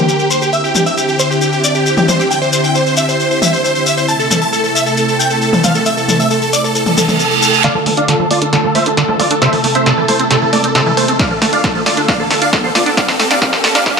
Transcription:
Already playing: D3 A#3 G4 A#4
0.08 G4, shekere
0.19 G4, shekere
0.30 C5, shekere
0.42 G4, shekere
0.53 D3 C4 E4 E5, shekere
0.64 G4, shekere
0.75 G4, mid tom, shekere
0.86 E5, shekere
0.97 G4, shekere
1.08 G4, shekere
1.19 C5, shekere
1.30 G4, shekere
1.41 G4, shekere
1.52 G4, shekere
1.64 D5, shekere
1.75 G4, shekere
1.86 G4, shekere
1.97 G4, mid tom, shekere
2.08 C5, mid tom, shekere
2.19 G4, shekere
2.31 G5, shekere
2.42 C5, shekere
2.53 C5, shekere
2.64 G5, shekere
2.75 C5, shekere
2.86 C5, shekere
2.97 E5, shekere
3.09 C5, shekere
3.20 C5, shekere
3.31 C5, shekere
3.42 E5, mid tom, shekere
3.53 C5, shekere
3.64 C5, shekere
3.75 C5, shekere
3.86 E5, shekere
3.97 C5, shekere
4.08 C3 A3 A4 A5, shekere
4.19 A4, shekere
4.30 A4, mid tom, shekere
4.42 A5, shekere
4.53 A4, shekere
4.64 A4, shekere
4.75 E5, shekere
4.86 A4, shekere
4.97 A4, shekere
5.08 A4, shekere
5.19 G5, shekere
5.30 A4, shekere
5.42 A4, shekere
5.53 A4, mid tom, shekere
5.64 F5, mid tom, shekere
5.75 A4, shekere
5.86 E5, shekere
5.97 A4, shekere
6.08 A4, mid tom, shekere
6.20 E5, shekere
6.30 A4, shekere
6.41 A4, shekere
6.53 D5, shekere
6.64 A4, shekere
6.75 A4, reverse cymbal, shekere
6.86 A4, mid tom, shekere
6.97 A4, mid tom, shekere
7.08 A4, mid tom, shekere
7.19 A4, shekere
7.31 A4, shekere
7.42 A4, shekere
7.53 A4, shekere
7.64 D3 A3 F4 A4 D5 F5, snare, closed hi-hat, riser
7.75 F3 A4
7.86 A3 A4, open hi-hat, mid tom
7.97 D4 D5 F5, closed hi-hat
8.08 D3 A4, snare, closed hi-hat
8.20 F3 A4
8.31 A3 F4 D5, open hi-hat
8.42 D4 A4, closed hi-hat
8.53 D3 A4, snare, closed hi-hat
8.64 F3 A4
8.75 A3 C5 E5, open hi-hat
8.86 D4 A4, closed hi-hat
8.97 D3 A4, snare, closed hi-hat
9.08 F3 A4, mid tom
9.19 A3 F4 D5, open hi-hat, mid tom
9.31 D4 A4, closed hi-hat
9.42 C3 E4 C5 E5, snare, closed hi-hat
9.53 E3 A4, open hi-hat
9.64 A3 A4, open hi-hat
9.75 C4 C5 E5, closed hi-hat
9.86 C3 A4, snare, closed hi-hat
9.97 E3 A4
10.08 A3 A4 C5, open hi-hat
10.19 C4 A4, closed hi-hat
10.31 C3 A4, snare, closed hi-hat
10.42 E3 A4
10.53 A3 A4 D5, open hi-hat, mid tom
10.64 C4 A4, closed hi-hat
10.75 C3 A4, snare, closed hi-hat
10.86 E3 A4
10.97 A3 A4 C5, open hi-hat
11.08 C4 A4, closed hi-hat
11.19 D3 A3 F4 D5 F5, kick, snare, closed hi-hat
11.31 F3 A4
11.42 A3 A4, snare, open hi-hat, mid tom
11.53 D4 D5 F5, closed hi-hat
11.64 D3 A4, kick, snare, closed hi-hat
11.75 F3 A4
11.86 A3 F4 D5, snare, open hi-hat
11.97 D4 A4, closed hi-hat
12.08 D3 D5 F5, kick, snare, closed hi-hat
12.19 F3 A4
12.31 A3 A4, snare, open hi-hat
12.42 D4 D5 F5, closed hi-hat
12.53 D3 A4, kick, snare, closed hi-hat
12.64 F3 A4, mid tom
12.75 A3 F4 D5, snare, open hi-hat, mid tom
12.86 D4 A4, closed hi-hat
12.97 D3 A#3 G4 A#4 D5 F5, kick, snare, closed hi-hat
13.08 F3 A4, snare, open hi-hat
13.19 A3 A4, snare, open hi-hat
13.30 D4 D5 F5, snare, closed hi-hat
13.42 D3 D5 F5, kick, snare, closed hi-hat
13.53 F3 A4, snare
13.64 A3 A4, snare, open hi-hat
13.75 D4 D5 F5, snare, closed hi-hat
13.86 D3 D5 F5, kick, snare, closed hi-hat

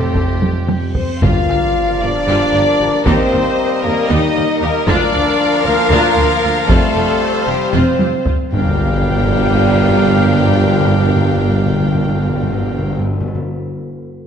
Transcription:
Already playing: F1 F2 A2 A3 C4 F4 G4 A4 C5, reverse cymbal
0.15 taiko
0.42 taiko high
0.69 taiko high
0.94 C4 C5, taiko low
1.22 G1 G2 F3 A#3 F4 G4 A#4 D5 F5, taiko, sub drop
1.48 G1 G2 G4 A#4, taiko rim
2.01 G1 G2 D4 G4 A#4 D5
2.27 G1 G2 F4 G4
2.53 G1 G2 G4 A#4
2.80 G1 G2 G4
3.04 D#2 G3 C4 D#4 G4 C5 D#5, taiko
3.32 D#2 G4 A#4, taiko rim
3.82 D#2 A#3 G4 A#4
4.09 D#2 D#4 G4 D#5
4.35 D#2 G4 A#4
4.61 D#2 A#3 G4 A#4
4.86 D2 D3 F3 A#3 D4 F4 A#4 D5 F5, taiko
5.12 D2 F4 A#4
5.63 D2 A#3 F4 A#4
5.90 D2 D4 F4
6.16 D2 F4 A#4
6.42 D2 F4
6.68 F1 F2 G3 A3 C4 F4 A4 C5, taiko
6.94 F1 F2 F4 G4
7.46 F1 F2 G3 F4 G4
7.73 F1 F2 C4 F4 C5, taiko mid
7.99 F1 F2 F4 G4, taiko high
8.25 F1 F2 F4, taiko low
8.52 G1 G2 F3 G3 A#3 D4 G4 A#4 F5 G5, sub drop
8.61 G2
8.68 G2
8.75 G2
8.81 G2
8.88 G2
8.96 G2
9.03 G2
9.10 G2
9.18 G2
9.25 G2
9.32 G2
9.39 G2
9.46 G2
9.53 G2
9.60 G2
9.68 G2
9.74 G2
9.82 G2
9.90 G2
9.97 G2
10.05 G2
10.11 G2
10.18 G2
10.26 G2
10.33 G2
10.40 G2
10.47 G2
10.54 G2
10.61 G2
10.67 G2
10.74 G2
10.80 G2
10.87 G2
10.95 G2
11.02 G2
11.09 G2
11.16 G2
11.23 G2
11.30 G2
11.37 G2
11.44 G2
11.52 G2
11.59 G2
11.66 G2
11.73 G2
11.80 G2
11.87 G2
11.95 G2
12.01 G2
12.08 G2
12.15 G2
12.22 G2
12.29 G2
12.36 G2
12.43 G2
12.50 G2
12.57 G2
12.64 G2
12.71 G2
12.78 G2
12.85 G2
12.92 G2
12.99 G2
13.06 G2
13.13 G2
13.20 G2
13.28 G2
13.35 G2

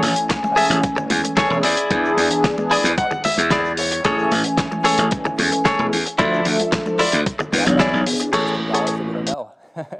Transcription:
Already playing: E3 A3 C#4 G#5
0.03 A1, open hi-hat, shaker
0.16 closed hi-hat, shaker
0.29 muted clean electric guitar stroke, kick, snare, closed hi-hat, shaker
0.42 E3 A3 C#4 G#5, muted clean electric guitar stroke, high conga, shaker
0.56 G#4 A4 E5, open hi-hat, shaker
0.70 A1, closed hi-hat, shaker
0.83 kick, closed hi-hat, shaker
0.96 muted clean electric guitar stroke, low conga, shaker
1.10 E2, muted clean electric guitar stroke, open hi-hat, high conga, low conga, shaker
1.24 muted clean electric guitar stroke, closed hi-hat, shaker
1.37 G#4 A4 C#5, kick, snare, closed hi-hat, shaker
1.50 E1 E3 A3 C#4 G#4, shaker
1.63 E2 E4 G#4 D5, open hi-hat, shaker
1.77 closed hi-hat, shaker
1.89 E2 E3 B3 D4 G#4, kick, closed hi-hat, shaker
2.05 shaker
2.17 E2, open hi-hat, shaker
2.31 closed hi-hat, shaker
2.44 muted clean electric guitar stroke, kick, snare, closed hi-hat, shaker
2.57 E3 B3 D4 G#4, muted clean electric guitar stroke, high conga, shaker
2.71 E4 G#4 D5 G#5, muted slap bass stroke, open hi-hat, shaker
2.84 E2, closed hi-hat, shaker
2.98 F#5, kick, closed hi-hat, shaker
3.11 muted clean electric guitar stroke, low conga, shaker
3.24 E5, muted clean electric guitar stroke, open hi-hat, high conga, low conga, shaker
3.38 E2, muted clean electric guitar stroke, closed hi-hat, shaker
3.50 E4 G#4 D5, kick, snare, closed hi-hat, shaker
3.65 shaker
3.77 C#5, open hi-hat, shaker
3.91 muted clean electric guitar stroke, closed hi-hat, shaker
4.04 A1 E3 A3 C#4 G#4 A4 C#5 G#5, kick, closed hi-hat, shaker
4.18 shaker
4.31 A1, open hi-hat, shaker
4.44 closed hi-hat, shaker
4.57 muted clean electric guitar stroke, kick, snare, closed hi-hat, shaker
4.71 E3 A3 C#4 G#5, muted clean electric guitar stroke, high conga, shaker
4.84 G#4 A4 C#5, open hi-hat, shaker
4.98 A1, closed hi-hat, shaker
5.11 kick, closed hi-hat, shaker
5.25 muted clean electric guitar stroke, low conga, shaker
5.38 E2, muted clean electric guitar stroke, open hi-hat, high conga, low conga, shaker
5.52 muted clean electric guitar stroke, closed hi-hat, shaker
5.65 G#4 A4 C#5, kick, snare, closed hi-hat, shaker
5.78 E1 E3 A3 C#4 G#4, shaker
5.92 E2, open hi-hat, shaker
6.06 muted clean electric guitar stroke, closed hi-hat, shaker
6.18 D2 F3 D4 E4 F4 A4 D5 E5, kick, closed hi-hat, shaker
6.34 shaker
6.45 D2, open hi-hat, shaker
6.59 closed hi-hat, high conga, shaker
6.72 muted clean electric guitar stroke, kick, snare, closed hi-hat, shaker
6.86 F3 D4 E4 A4, muted clean electric guitar stroke, high conga, shaker
6.99 E4 F4 D5, muted slap bass stroke, open hi-hat, shaker
7.12 D2, closed hi-hat, shaker
7.26 kick, closed hi-hat, shaker
7.39 muted clean electric guitar stroke, low conga, shaker
7.52 E2 E3 B3 D4 B4, muted clean electric guitar stroke, open hi-hat, high conga, low conga, shaker
7.66 B1 E3 B3 D4 C#5, muted clean electric guitar stroke, closed hi-hat, shaker
7.79 E4 G#4 D5, kick, snare, closed hi-hat, shaker
7.93 B1 E3 B3 D4 C#5, shaker
8.06 E3 B3 D4 G#4, open hi-hat, shaker
8.20 muted clean electric guitar stroke, closed hi-hat, shaker
8.32 A1 E3 G#4 A4 C#5, closed hi-hat, crash
8.73 G#4 A4 C#5, closed hi-hat
8.87 closed hi-hat
9.14 muted clean electric guitar stroke
9.27 closed hi-hat

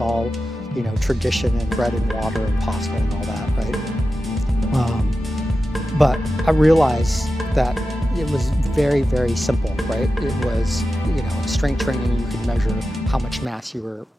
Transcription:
Already playing: D2 F#3 A3 D4 B4
0.09 closed hi-hat
0.34 closed hi-hat
0.59 high tom
0.71 mid tom
0.84 mid tom
0.96 E2 E3 B3 D4 G4, kick, crash, shaker
1.10 closed hi-hat, shaker
1.22 open hi-hat, shaker
1.35 B1, closed hi-hat, high conga, shaker
1.47 A3, kick, shaker
1.60 closed hi-hat, shaker
1.71 cross-stick, open hi-hat, high conga, shaker
1.85 B3, closed hi-hat, shaker
1.97 G3, kick, high conga, shaker
2.10 cross-stick, shaker
2.22 G2 D3, open hi-hat, low conga, shaker
2.36 A3, kick, cross-stick, closed hi-hat, low conga, shaker
2.48 E2 E3, kick, shaker
2.61 closed hi-hat, shaker
2.72 open hi-hat, high conga, shaker
2.86 closed hi-hat, shaker
2.98 A3, kick, low conga, shaker
3.11 closed hi-hat, low conga, shaker
3.23 open hi-hat, shaker
3.36 B1 B3, closed hi-hat, shaker
3.48 G3, kick, shaker
3.61 closed hi-hat, high conga, shaker
3.73 D3, cross-stick, open hi-hat, high conga, shaker
3.87 A3, closed hi-hat, shaker
3.99 E3, kick, low conga, shaker
4.12 open hi-hat, shaker
4.24 A2, open hi-hat, shaker
4.37 E2, kick, closed hi-hat, shaker
4.49 A3, kick, shaker
4.62 closed hi-hat, high conga, shaker
4.74 open hi-hat, shaker
4.88 B3, closed hi-hat, shaker
4.99 D2 F#3 A3 A4, kick, shaker
5.13 closed hi-hat, shaker
5.25 D3, open hi-hat, shaker
5.37 A1 A3, closed hi-hat, high conga, shaker
5.50 E3, kick, shaker
5.63 closed hi-hat, shaker
5.75 cross-stick, open hi-hat, high conga, shaker
5.89 closed hi-hat, shaker
6.00 A3, kick, high conga, shaker
6.14 cross-stick, shaker
6.25 F#2, open hi-hat, low conga, shaker
6.39 B3, kick, cross-stick, closed hi-hat, low conga, shaker
6.51 D2 F#3, kick, shaker
6.64 closed hi-hat, shaker
6.76 D3, open hi-hat, high conga, shaker
6.89 A3, closed hi-hat, shaker
7.01 E3 E4, kick, low conga, shaker
7.15 closed hi-hat, low conga, shaker
7.27 open hi-hat, shaker
7.40 A1, cross-stick, closed hi-hat, shaker
7.52 A3, kick, shaker
7.65 closed hi-hat, high conga, shaker
7.76 cross-stick, open hi-hat, high conga, shaker
7.90 B3, closed hi-hat, shaker
8.02 F#3, kick, low conga, shaker
8.16 open hi-hat, shaker
8.27 F#2 B3, open hi-hat, shaker
8.41 D2 D3, kick, closed hi-hat, shaker
8.52 E3, kick, shaker
8.65 closed hi-hat, high conga, shaker
8.78 A1, open hi-hat, shaker
8.91 B1 D3, closed hi-hat, shaker
9.03 E2 E3 A3 B3 D4 G4, kick, shaker
9.16 closed hi-hat, shaker
9.28 open hi-hat, shaker
9.41 B1 E3, closed hi-hat, high conga, shaker
9.53 G3, kick, shaker
9.67 closed hi-hat, shaker
9.79 D3, cross-stick, open hi-hat, high conga, shaker
9.92 A3, closed hi-hat, shaker
10.04 E3, kick, high conga, shaker
10.17 cross-stick, shaker
10.29 G2, open hi-hat, low conga, shaker
10.42 kick, cross-stick, closed hi-hat, low conga, shaker
10.54 E2 A3, kick, shaker
10.68 closed hi-hat, shaker
10.80 open hi-hat, high conga, shaker
10.93 E3, closed hi-hat, shaker
11.05 G3, kick, low conga, shaker
11.18 closed hi-hat, low conga, shaker
11.30 D3, open hi-hat, shaker
11.43 B1 A3, closed hi-hat, shaker
11.55 E3, kick, shaker
11.68 closed hi-hat, high conga, shaker
11.80 cross-stick, open hi-hat, high conga, shaker
11.94 closed hi-hat, shaker
12.05 A3, kick, low conga, shaker
12.19 open hi-hat, shaker
12.30 A2, open hi-hat, shaker
12.44 E2 E3, kick, closed hi-hat, shaker
12.56 G3, kick, shaker
12.69 closed hi-hat, high conga, shaker
12.81 D3, open hi-hat, shaker
12.94 A3, closed hi-hat, shaker
13.06 D2 E3 F#3 A3 A4, kick, shaker
13.20 closed hi-hat, shaker
13.32 open hi-hat, shaker

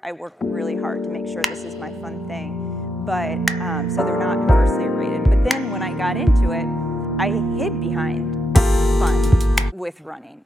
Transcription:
0.41 F3 G3 A#3 D4 F4 G4 A4
1.44 finger snap
2.45 A4
3.48 finger snap
3.97 G3 A#3 D4 F4 A4
4.47 D#3 G3 C4 D#4 F4 A#4, kick
5.25 kick
5.51 finger snap
6.27 kick
8.55 G1 A#2 F3 A#3 F4 G4 A4, kick, closed hi-hat, crash
9.07 closed hi-hat
9.24 closed hi-hat
9.32 G1, kick
9.41 closed hi-hat
9.57 finger snap, closed hi-hat

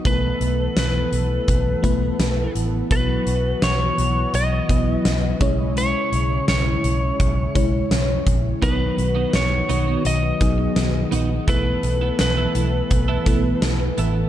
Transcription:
Already playing: D#5
0.05 B1 E3 A3 B3 E4 A#4 B4, kick, closed hi-hat
0.12 B4
0.41 B1, closed hi-hat
0.76 B1 B4, snare, closed hi-hat
1.12 B1, closed hi-hat
1.48 B1, kick, closed hi-hat
1.83 B1 A3 B3 E4 B4, kick, closed hi-hat
2.19 B1, snare, closed hi-hat
2.55 A1, closed hi-hat
2.91 B1 E3 F#3 B3 E4 F#4 B4, kick, closed hi-hat
3.26 B1, closed hi-hat
3.62 B1 C#5, snare, closed hi-hat
3.98 B1, closed hi-hat
4.33 B1 D#5, closed hi-hat
4.69 B1 F#3 B3 E4 B4, kick, closed hi-hat
5.05 B1, snare, closed hi-hat
5.40 B1 C#3 G#3 C#4 E4 C#5, kick, closed hi-hat
5.77 C#5, closed hi-hat
6.12 B1, closed hi-hat
6.48 B1 C#5, snare, closed hi-hat
6.84 B1, closed hi-hat
7.20 B1, kick, closed hi-hat
7.55 B1 G#3 C#4 E4 C#5, kick, closed hi-hat
7.91 B1, snare, closed hi-hat
8.27 A#1, kick, closed hi-hat
8.62 B1 F#3 B3 D#4 F#4 B4, kick, closed hi-hat
8.80 muted clean electric guitar stroke
8.97 B1, muted clean electric guitar stroke, closed hi-hat
9.15 B3 D#4 F#4
9.33 B1 C#5, muted clean electric guitar stroke, snare, closed hi-hat
9.51 muted clean electric guitar stroke
9.69 B1 B3 D#4 F#4, closed hi-hat
9.87 B3 D#4 F#4
10.05 B1 D#5, muted clean electric guitar stroke, closed hi-hat
10.23 muted clean electric guitar stroke
10.41 B1 F#3 B3 D#4 G#4, kick, closed hi-hat
10.58 muted clean electric guitar stroke
10.76 B1, snare, closed hi-hat
10.94 muted clean electric guitar stroke
11.11 A#1 B3 D#4 F#4, closed hi-hat
11.29 muted clean electric guitar stroke
11.47 B1 E3 A3 B3 E4 A4 B4, kick, closed hi-hat
11.66 muted clean electric guitar stroke
11.83 B1, muted clean electric guitar stroke, closed hi-hat
12.01 B3 E4 A4
12.19 B1 B4, muted clean electric guitar stroke, snare, closed hi-hat
12.37 B3 E4 A4
12.55 B1 B3 E4 A4, closed hi-hat
12.73 muted clean electric guitar stroke
12.90 B1, muted clean electric guitar stroke, kick, closed hi-hat
13.08 B3 E4 A4
13.26 B1 A3 B3 E4 A4 B4, kick, closed hi-hat
13.44 muted clean electric guitar stroke
13.62 B1, snare, closed hi-hat
13.80 muted clean electric guitar stroke
13.98 A1 B3 E4 A4, closed hi-hat
14.16 muted clean electric guitar stroke

